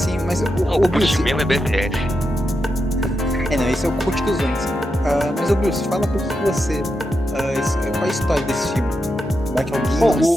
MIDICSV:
0, 0, Header, 1, 5, 480
1, 0, Start_track
1, 0, Tempo, 545455
1, 26, Time_signature, 4, 2, 24, 8
1, 9024, End_track
2, 0, Start_track
2, 0, Title_t, "Tine electric piano"
2, 0, Program_c, 0, 4
2, 0, Control_c, 0, 64, 127
2, 0, Note_on_c, 0, 56, 91
2, 0, Note_on_c, 0, 61, 84
2, 0, Note_on_c, 0, 63, 84
2, 0, Note_on_c, 0, 66, 81
2, 0, Note_on_c, 0, 70, 94
2, 561, Note_off_c, 0, 56, 0
2, 563, Note_off_c, 0, 61, 0
2, 565, Note_off_c, 0, 63, 0
2, 566, Note_off_c, 0, 66, 0
2, 568, Note_off_c, 0, 70, 0
2, 883, Note_on_c, 0, 56, 86
2, 887, Note_on_c, 0, 61, 80
2, 890, Note_on_c, 0, 63, 77
2, 893, Note_on_c, 0, 66, 80
2, 897, Note_on_c, 0, 73, 91
2, 1645, Note_off_c, 0, 56, 0
2, 1646, Note_off_c, 0, 61, 0
2, 1648, Note_off_c, 0, 63, 0
2, 1650, Note_off_c, 0, 66, 0
2, 1651, Note_off_c, 0, 73, 0
2, 1704, Note_on_c, 0, 57, 88
2, 1708, Note_on_c, 0, 60, 83
2, 1711, Note_on_c, 0, 63, 83
2, 1714, Note_on_c, 0, 65, 83
2, 1718, Note_on_c, 0, 69, 99
2, 1719, Control_c, 0, 64, 0
2, 1858, Control_c, 0, 64, 127
2, 2481, Note_off_c, 0, 57, 0
2, 2483, Note_off_c, 0, 60, 0
2, 2484, Note_off_c, 0, 63, 0
2, 2486, Note_off_c, 0, 65, 0
2, 2488, Note_off_c, 0, 69, 0
2, 2804, Note_on_c, 0, 57, 85
2, 2807, Note_on_c, 0, 60, 79
2, 2810, Note_on_c, 0, 63, 76
2, 2813, Note_on_c, 0, 65, 77
2, 2817, Note_on_c, 0, 72, 95
2, 3085, Note_off_c, 0, 57, 0
2, 3086, Note_off_c, 0, 60, 0
2, 3088, Note_off_c, 0, 63, 0
2, 3090, Note_off_c, 0, 65, 0
2, 3092, Note_off_c, 0, 72, 0
2, 3144, Note_on_c, 0, 57, 81
2, 3147, Note_on_c, 0, 60, 72
2, 3150, Note_on_c, 0, 63, 70
2, 3151, Note_on_c, 0, 75, 71
2, 3154, Note_on_c, 0, 65, 71
2, 3157, Note_on_c, 0, 69, 83
2, 3372, Note_off_c, 0, 75, 0
2, 3391, Note_on_c, 0, 77, 70
2, 3544, Note_off_c, 0, 57, 0
2, 3546, Note_off_c, 0, 60, 0
2, 3548, Note_off_c, 0, 63, 0
2, 3549, Note_off_c, 0, 65, 0
2, 3551, Note_off_c, 0, 69, 0
2, 3612, Note_off_c, 0, 77, 0
2, 3623, Note_on_c, 0, 57, 86
2, 3626, Note_on_c, 0, 60, 77
2, 3630, Note_on_c, 0, 63, 76
2, 3630, Note_on_c, 0, 81, 71
2, 3633, Note_on_c, 0, 65, 77
2, 3637, Note_on_c, 0, 72, 93
2, 3824, Note_off_c, 0, 57, 0
2, 3826, Note_off_c, 0, 60, 0
2, 3828, Note_off_c, 0, 63, 0
2, 3829, Note_off_c, 0, 65, 0
2, 3831, Note_off_c, 0, 72, 0
2, 3851, Note_off_c, 0, 81, 0
2, 3863, Note_on_c, 0, 56, 118
2, 3867, Note_on_c, 0, 60, 105
2, 3870, Note_on_c, 0, 61, 102
2, 3874, Note_on_c, 0, 65, 104
2, 3877, Note_on_c, 0, 70, 121
2, 3878, Control_c, 0, 64, 0
2, 4032, Control_c, 0, 64, 127
2, 4544, Note_off_c, 0, 56, 0
2, 4546, Note_off_c, 0, 60, 0
2, 4548, Note_off_c, 0, 61, 0
2, 4550, Note_off_c, 0, 65, 0
2, 4551, Note_off_c, 0, 70, 0
2, 4722, Note_on_c, 0, 56, 89
2, 4725, Note_on_c, 0, 60, 76
2, 4729, Note_on_c, 0, 61, 77
2, 4732, Note_on_c, 0, 65, 78
2, 4736, Note_on_c, 0, 72, 95
2, 5071, Note_off_c, 0, 72, 0
2, 5210, Note_on_c, 0, 73, 68
2, 5304, Note_off_c, 0, 73, 0
2, 5310, Note_on_c, 0, 75, 69
2, 5440, Note_off_c, 0, 75, 0
2, 5449, Note_on_c, 0, 73, 64
2, 5484, Note_off_c, 0, 56, 0
2, 5486, Note_off_c, 0, 60, 0
2, 5487, Note_off_c, 0, 61, 0
2, 5489, Note_off_c, 0, 65, 0
2, 5544, Note_on_c, 0, 56, 86
2, 5547, Note_on_c, 0, 61, 81
2, 5551, Note_on_c, 0, 63, 82
2, 5554, Note_on_c, 0, 65, 82
2, 5557, Control_c, 0, 64, 0
2, 5557, Note_on_c, 0, 72, 101
2, 5675, Note_off_c, 0, 73, 0
2, 5711, Control_c, 0, 64, 127
2, 6321, Note_off_c, 0, 56, 0
2, 6322, Note_off_c, 0, 61, 0
2, 6324, Note_off_c, 0, 63, 0
2, 6326, Note_off_c, 0, 65, 0
2, 6327, Note_off_c, 0, 72, 0
2, 6644, Note_on_c, 0, 56, 82
2, 6647, Note_on_c, 0, 61, 78
2, 6651, Note_on_c, 0, 63, 79
2, 6654, Note_on_c, 0, 65, 79
2, 6657, Note_on_c, 0, 72, 96
2, 6925, Note_off_c, 0, 56, 0
2, 6927, Note_off_c, 0, 61, 0
2, 6928, Note_off_c, 0, 63, 0
2, 6930, Note_off_c, 0, 65, 0
2, 6931, Note_off_c, 0, 72, 0
2, 6984, Note_on_c, 0, 56, 77
2, 6987, Note_on_c, 0, 61, 72
2, 6991, Note_on_c, 0, 63, 70
2, 6994, Note_on_c, 0, 65, 72
2, 6998, Note_on_c, 0, 72, 89
2, 7385, Note_off_c, 0, 56, 0
2, 7386, Note_off_c, 0, 61, 0
2, 7388, Note_off_c, 0, 63, 0
2, 7390, Note_off_c, 0, 65, 0
2, 7391, Note_off_c, 0, 72, 0
2, 7465, Note_on_c, 0, 56, 93
2, 7468, Note_on_c, 0, 61, 82
2, 7471, Note_on_c, 0, 63, 81
2, 7475, Note_on_c, 0, 66, 81
2, 7478, Control_c, 0, 64, 0
2, 7478, Note_on_c, 0, 70, 99
2, 7637, Control_c, 0, 64, 127
2, 8241, Note_off_c, 0, 56, 0
2, 8243, Note_off_c, 0, 61, 0
2, 8244, Note_off_c, 0, 63, 0
2, 8246, Note_off_c, 0, 66, 0
2, 8248, Note_off_c, 0, 70, 0
2, 8564, Note_on_c, 0, 56, 89
2, 8568, Note_on_c, 0, 61, 76
2, 8571, Note_on_c, 0, 63, 81
2, 8574, Note_on_c, 0, 66, 83
2, 8578, Note_on_c, 0, 73, 96
2, 9024, Note_off_c, 0, 56, 0
2, 9024, Note_off_c, 0, 61, 0
2, 9024, Note_off_c, 0, 63, 0
2, 9024, Note_off_c, 0, 66, 0
2, 9024, Note_off_c, 0, 73, 0
2, 9024, End_track
3, 0, Start_track
3, 0, Title_t, "Ambient pad"
3, 0, Program_c, 1, 92
3, 0, Note_on_c, 1, 51, 83
3, 0, Note_on_c, 1, 56, 75
3, 0, Note_on_c, 1, 58, 76
3, 0, Note_on_c, 1, 66, 91
3, 1671, Note_off_c, 1, 56, 0
3, 1687, Note_off_c, 1, 58, 0
3, 1687, Note_off_c, 1, 66, 0
3, 1707, Note_on_c, 1, 57, 78
3, 1707, Note_on_c, 1, 60, 75
3, 1707, Note_on_c, 1, 65, 94
3, 3831, Note_off_c, 1, 51, 0
3, 3845, Note_off_c, 1, 57, 0
3, 3845, Note_off_c, 1, 60, 0
3, 3845, Note_off_c, 1, 65, 0
3, 3866, Note_on_c, 1, 49, 82
3, 3867, Note_on_c, 1, 56, 81
3, 3867, Note_on_c, 1, 58, 79
3, 3867, Note_on_c, 1, 65, 93
3, 5529, Note_off_c, 1, 49, 0
3, 5530, Note_off_c, 1, 56, 0
3, 5530, Note_off_c, 1, 58, 0
3, 5530, Note_off_c, 1, 65, 0
3, 5547, Note_on_c, 1, 44, 85
3, 5547, Note_on_c, 1, 49, 76
3, 5547, Note_on_c, 1, 56, 80
3, 5547, Note_on_c, 1, 65, 89
3, 5547, Note_on_c, 1, 72, 78
3, 7447, Note_off_c, 1, 44, 0
3, 7447, Note_off_c, 1, 49, 0
3, 7447, Note_off_c, 1, 65, 0
3, 7447, Note_off_c, 1, 72, 0
3, 7467, Note_on_c, 1, 51, 84
3, 7467, Note_on_c, 1, 58, 74
3, 7467, Note_on_c, 1, 66, 91
3, 9024, Note_off_c, 1, 51, 0
3, 9024, Note_off_c, 1, 56, 0
3, 9024, Note_off_c, 1, 58, 0
3, 9024, Note_off_c, 1, 66, 0
3, 9024, End_track
4, 0, Start_track
4, 0, Title_t, "Analog synth bass"
4, 0, Program_c, 2, 38
4, 0, Note_on_c, 2, 30, 87
4, 1671, Note_off_c, 2, 30, 0
4, 1706, Note_on_c, 2, 29, 88
4, 3831, Note_off_c, 2, 29, 0
4, 9024, End_track
5, 0, Start_track
5, 0, Title_t, "Drums"
5, 26, Note_on_c, 9, 36, 106
5, 26, Note_on_c, 9, 82, 85
5, 28, Note_on_c, 9, 64, 66
5, 114, Note_off_c, 9, 36, 0
5, 114, Note_off_c, 9, 82, 0
5, 116, Note_off_c, 9, 64, 0
5, 165, Note_on_c, 9, 82, 50
5, 253, Note_off_c, 9, 82, 0
5, 266, Note_on_c, 9, 63, 60
5, 267, Note_on_c, 9, 82, 78
5, 354, Note_off_c, 9, 63, 0
5, 355, Note_off_c, 9, 82, 0
5, 403, Note_on_c, 9, 82, 46
5, 406, Note_on_c, 9, 37, 90
5, 491, Note_off_c, 9, 82, 0
5, 494, Note_off_c, 9, 37, 0
5, 503, Note_on_c, 9, 36, 94
5, 507, Note_on_c, 9, 82, 66
5, 591, Note_off_c, 9, 36, 0
5, 595, Note_off_c, 9, 82, 0
5, 642, Note_on_c, 9, 82, 46
5, 646, Note_on_c, 9, 63, 46
5, 730, Note_off_c, 9, 82, 0
5, 734, Note_off_c, 9, 63, 0
5, 744, Note_on_c, 9, 82, 83
5, 745, Note_on_c, 9, 37, 93
5, 746, Note_on_c, 9, 64, 71
5, 832, Note_off_c, 9, 82, 0
5, 833, Note_off_c, 9, 37, 0
5, 834, Note_off_c, 9, 64, 0
5, 883, Note_on_c, 9, 82, 51
5, 971, Note_off_c, 9, 82, 0
5, 986, Note_on_c, 9, 82, 72
5, 987, Note_on_c, 9, 36, 111
5, 1074, Note_off_c, 9, 82, 0
5, 1075, Note_off_c, 9, 36, 0
5, 1121, Note_on_c, 9, 82, 53
5, 1209, Note_off_c, 9, 82, 0
5, 1226, Note_on_c, 9, 63, 72
5, 1226, Note_on_c, 9, 82, 96
5, 1314, Note_off_c, 9, 63, 0
5, 1314, Note_off_c, 9, 82, 0
5, 1364, Note_on_c, 9, 82, 52
5, 1452, Note_off_c, 9, 82, 0
5, 1465, Note_on_c, 9, 36, 95
5, 1466, Note_on_c, 9, 63, 78
5, 1466, Note_on_c, 9, 82, 82
5, 1553, Note_off_c, 9, 36, 0
5, 1554, Note_off_c, 9, 63, 0
5, 1554, Note_off_c, 9, 82, 0
5, 1600, Note_on_c, 9, 82, 46
5, 1688, Note_off_c, 9, 82, 0
5, 1706, Note_on_c, 9, 37, 82
5, 1706, Note_on_c, 9, 64, 65
5, 1707, Note_on_c, 9, 82, 93
5, 1794, Note_off_c, 9, 37, 0
5, 1794, Note_off_c, 9, 64, 0
5, 1795, Note_off_c, 9, 82, 0
5, 1843, Note_on_c, 9, 82, 54
5, 1845, Note_on_c, 9, 63, 80
5, 1931, Note_off_c, 9, 82, 0
5, 1933, Note_off_c, 9, 63, 0
5, 1947, Note_on_c, 9, 82, 81
5, 1949, Note_on_c, 9, 64, 69
5, 2035, Note_off_c, 9, 82, 0
5, 2037, Note_off_c, 9, 64, 0
5, 2085, Note_on_c, 9, 82, 46
5, 2173, Note_off_c, 9, 82, 0
5, 2186, Note_on_c, 9, 63, 60
5, 2187, Note_on_c, 9, 82, 79
5, 2274, Note_off_c, 9, 63, 0
5, 2275, Note_off_c, 9, 82, 0
5, 2323, Note_on_c, 9, 82, 48
5, 2326, Note_on_c, 9, 37, 93
5, 2411, Note_off_c, 9, 82, 0
5, 2414, Note_off_c, 9, 37, 0
5, 2428, Note_on_c, 9, 82, 65
5, 2516, Note_off_c, 9, 82, 0
5, 2562, Note_on_c, 9, 82, 50
5, 2566, Note_on_c, 9, 63, 48
5, 2650, Note_off_c, 9, 82, 0
5, 2654, Note_off_c, 9, 63, 0
5, 2665, Note_on_c, 9, 82, 80
5, 2666, Note_on_c, 9, 37, 92
5, 2667, Note_on_c, 9, 64, 74
5, 2753, Note_off_c, 9, 82, 0
5, 2754, Note_off_c, 9, 37, 0
5, 2755, Note_off_c, 9, 64, 0
5, 2804, Note_on_c, 9, 82, 52
5, 2892, Note_off_c, 9, 82, 0
5, 2907, Note_on_c, 9, 82, 72
5, 2995, Note_off_c, 9, 82, 0
5, 3043, Note_on_c, 9, 82, 52
5, 3045, Note_on_c, 9, 37, 88
5, 3131, Note_off_c, 9, 82, 0
5, 3133, Note_off_c, 9, 37, 0
5, 3146, Note_on_c, 9, 63, 72
5, 3147, Note_on_c, 9, 82, 92
5, 3234, Note_off_c, 9, 63, 0
5, 3235, Note_off_c, 9, 82, 0
5, 3285, Note_on_c, 9, 82, 52
5, 3287, Note_on_c, 9, 37, 94
5, 3287, Note_on_c, 9, 38, 66
5, 3373, Note_off_c, 9, 82, 0
5, 3375, Note_off_c, 9, 37, 0
5, 3375, Note_off_c, 9, 38, 0
5, 3386, Note_on_c, 9, 82, 80
5, 3387, Note_on_c, 9, 63, 79
5, 3474, Note_off_c, 9, 82, 0
5, 3475, Note_off_c, 9, 63, 0
5, 3521, Note_on_c, 9, 82, 45
5, 3525, Note_on_c, 9, 37, 91
5, 3525, Note_on_c, 9, 38, 68
5, 3609, Note_off_c, 9, 82, 0
5, 3613, Note_off_c, 9, 37, 0
5, 3613, Note_off_c, 9, 38, 0
5, 3628, Note_on_c, 9, 64, 63
5, 3628, Note_on_c, 9, 82, 93
5, 3716, Note_off_c, 9, 64, 0
5, 3716, Note_off_c, 9, 82, 0
5, 3764, Note_on_c, 9, 82, 55
5, 3765, Note_on_c, 9, 63, 76
5, 3852, Note_off_c, 9, 82, 0
5, 3853, Note_off_c, 9, 63, 0
5, 3866, Note_on_c, 9, 36, 108
5, 3868, Note_on_c, 9, 82, 87
5, 3869, Note_on_c, 9, 64, 68
5, 3954, Note_off_c, 9, 36, 0
5, 3956, Note_off_c, 9, 82, 0
5, 3957, Note_off_c, 9, 64, 0
5, 4006, Note_on_c, 9, 82, 47
5, 4094, Note_off_c, 9, 82, 0
5, 4106, Note_on_c, 9, 63, 60
5, 4107, Note_on_c, 9, 82, 78
5, 4194, Note_off_c, 9, 63, 0
5, 4195, Note_off_c, 9, 82, 0
5, 4244, Note_on_c, 9, 82, 47
5, 4247, Note_on_c, 9, 37, 91
5, 4332, Note_off_c, 9, 82, 0
5, 4335, Note_off_c, 9, 37, 0
5, 4344, Note_on_c, 9, 36, 95
5, 4348, Note_on_c, 9, 82, 70
5, 4432, Note_off_c, 9, 36, 0
5, 4436, Note_off_c, 9, 82, 0
5, 4483, Note_on_c, 9, 82, 48
5, 4486, Note_on_c, 9, 63, 45
5, 4571, Note_off_c, 9, 82, 0
5, 4574, Note_off_c, 9, 63, 0
5, 4584, Note_on_c, 9, 82, 84
5, 4585, Note_on_c, 9, 37, 94
5, 4586, Note_on_c, 9, 64, 73
5, 4672, Note_off_c, 9, 82, 0
5, 4673, Note_off_c, 9, 37, 0
5, 4674, Note_off_c, 9, 64, 0
5, 4724, Note_on_c, 9, 82, 54
5, 4812, Note_off_c, 9, 82, 0
5, 4826, Note_on_c, 9, 82, 70
5, 4827, Note_on_c, 9, 36, 105
5, 4914, Note_off_c, 9, 82, 0
5, 4915, Note_off_c, 9, 36, 0
5, 4962, Note_on_c, 9, 82, 51
5, 5050, Note_off_c, 9, 82, 0
5, 5065, Note_on_c, 9, 63, 73
5, 5067, Note_on_c, 9, 82, 95
5, 5153, Note_off_c, 9, 63, 0
5, 5155, Note_off_c, 9, 82, 0
5, 5204, Note_on_c, 9, 82, 51
5, 5292, Note_off_c, 9, 82, 0
5, 5305, Note_on_c, 9, 36, 94
5, 5306, Note_on_c, 9, 63, 81
5, 5306, Note_on_c, 9, 82, 83
5, 5393, Note_off_c, 9, 36, 0
5, 5394, Note_off_c, 9, 63, 0
5, 5394, Note_off_c, 9, 82, 0
5, 5440, Note_on_c, 9, 82, 47
5, 5528, Note_off_c, 9, 82, 0
5, 5546, Note_on_c, 9, 37, 84
5, 5547, Note_on_c, 9, 64, 64
5, 5547, Note_on_c, 9, 82, 90
5, 5634, Note_off_c, 9, 37, 0
5, 5635, Note_off_c, 9, 64, 0
5, 5635, Note_off_c, 9, 82, 0
5, 5683, Note_on_c, 9, 82, 54
5, 5684, Note_on_c, 9, 63, 76
5, 5771, Note_off_c, 9, 82, 0
5, 5772, Note_off_c, 9, 63, 0
5, 5786, Note_on_c, 9, 36, 111
5, 5786, Note_on_c, 9, 82, 83
5, 5789, Note_on_c, 9, 64, 67
5, 5874, Note_off_c, 9, 36, 0
5, 5874, Note_off_c, 9, 82, 0
5, 5877, Note_off_c, 9, 64, 0
5, 5925, Note_on_c, 9, 82, 48
5, 6013, Note_off_c, 9, 82, 0
5, 6027, Note_on_c, 9, 63, 61
5, 6027, Note_on_c, 9, 82, 82
5, 6115, Note_off_c, 9, 63, 0
5, 6115, Note_off_c, 9, 82, 0
5, 6164, Note_on_c, 9, 82, 49
5, 6166, Note_on_c, 9, 37, 91
5, 6252, Note_off_c, 9, 82, 0
5, 6254, Note_off_c, 9, 37, 0
5, 6263, Note_on_c, 9, 36, 94
5, 6268, Note_on_c, 9, 82, 67
5, 6351, Note_off_c, 9, 36, 0
5, 6356, Note_off_c, 9, 82, 0
5, 6402, Note_on_c, 9, 82, 48
5, 6406, Note_on_c, 9, 63, 47
5, 6490, Note_off_c, 9, 82, 0
5, 6494, Note_off_c, 9, 63, 0
5, 6505, Note_on_c, 9, 82, 80
5, 6506, Note_on_c, 9, 37, 94
5, 6506, Note_on_c, 9, 64, 74
5, 6593, Note_off_c, 9, 82, 0
5, 6594, Note_off_c, 9, 37, 0
5, 6594, Note_off_c, 9, 64, 0
5, 6644, Note_on_c, 9, 82, 52
5, 6732, Note_off_c, 9, 82, 0
5, 6746, Note_on_c, 9, 82, 72
5, 6747, Note_on_c, 9, 36, 109
5, 6834, Note_off_c, 9, 82, 0
5, 6835, Note_off_c, 9, 36, 0
5, 6882, Note_on_c, 9, 82, 52
5, 6970, Note_off_c, 9, 82, 0
5, 6986, Note_on_c, 9, 63, 70
5, 6987, Note_on_c, 9, 82, 92
5, 7074, Note_off_c, 9, 63, 0
5, 7075, Note_off_c, 9, 82, 0
5, 7125, Note_on_c, 9, 82, 50
5, 7127, Note_on_c, 9, 37, 90
5, 7127, Note_on_c, 9, 38, 63
5, 7213, Note_off_c, 9, 82, 0
5, 7215, Note_off_c, 9, 37, 0
5, 7215, Note_off_c, 9, 38, 0
5, 7226, Note_on_c, 9, 36, 91
5, 7226, Note_on_c, 9, 82, 81
5, 7227, Note_on_c, 9, 63, 81
5, 7314, Note_off_c, 9, 36, 0
5, 7314, Note_off_c, 9, 82, 0
5, 7315, Note_off_c, 9, 63, 0
5, 7360, Note_on_c, 9, 82, 45
5, 7365, Note_on_c, 9, 37, 95
5, 7365, Note_on_c, 9, 38, 66
5, 7448, Note_off_c, 9, 82, 0
5, 7453, Note_off_c, 9, 37, 0
5, 7453, Note_off_c, 9, 38, 0
5, 7468, Note_on_c, 9, 64, 61
5, 7468, Note_on_c, 9, 82, 92
5, 7556, Note_off_c, 9, 64, 0
5, 7556, Note_off_c, 9, 82, 0
5, 7604, Note_on_c, 9, 82, 53
5, 7605, Note_on_c, 9, 63, 77
5, 7692, Note_off_c, 9, 82, 0
5, 7693, Note_off_c, 9, 63, 0
5, 7707, Note_on_c, 9, 36, 109
5, 7708, Note_on_c, 9, 82, 85
5, 7709, Note_on_c, 9, 64, 67
5, 7795, Note_off_c, 9, 36, 0
5, 7796, Note_off_c, 9, 82, 0
5, 7797, Note_off_c, 9, 64, 0
5, 7846, Note_on_c, 9, 82, 49
5, 7934, Note_off_c, 9, 82, 0
5, 7947, Note_on_c, 9, 63, 61
5, 7948, Note_on_c, 9, 82, 78
5, 8035, Note_off_c, 9, 63, 0
5, 8036, Note_off_c, 9, 82, 0
5, 8085, Note_on_c, 9, 82, 48
5, 8087, Note_on_c, 9, 37, 94
5, 8173, Note_off_c, 9, 82, 0
5, 8175, Note_off_c, 9, 37, 0
5, 8184, Note_on_c, 9, 36, 91
5, 8188, Note_on_c, 9, 82, 67
5, 8272, Note_off_c, 9, 36, 0
5, 8276, Note_off_c, 9, 82, 0
5, 8323, Note_on_c, 9, 82, 48
5, 8327, Note_on_c, 9, 63, 48
5, 8411, Note_off_c, 9, 82, 0
5, 8415, Note_off_c, 9, 63, 0
5, 8425, Note_on_c, 9, 82, 84
5, 8426, Note_on_c, 9, 37, 94
5, 8427, Note_on_c, 9, 64, 75
5, 8513, Note_off_c, 9, 82, 0
5, 8514, Note_off_c, 9, 37, 0
5, 8515, Note_off_c, 9, 64, 0
5, 8564, Note_on_c, 9, 82, 51
5, 8652, Note_off_c, 9, 82, 0
5, 8667, Note_on_c, 9, 36, 108
5, 8667, Note_on_c, 9, 82, 72
5, 8755, Note_off_c, 9, 36, 0
5, 8755, Note_off_c, 9, 82, 0
5, 8802, Note_on_c, 9, 82, 52
5, 8890, Note_off_c, 9, 82, 0
5, 8906, Note_on_c, 9, 63, 68
5, 8906, Note_on_c, 9, 82, 88
5, 8994, Note_off_c, 9, 63, 0
5, 8994, Note_off_c, 9, 82, 0
5, 9024, End_track
0, 0, End_of_file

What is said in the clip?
sim, mas o, não, o, o Bruce... mesmo é BTS. é, não, esse é o cult dos ruins. Uh, mas o Bruce, fala pra que você... Uh, qual é a história desse filme? Vai que alguém Bom, não o...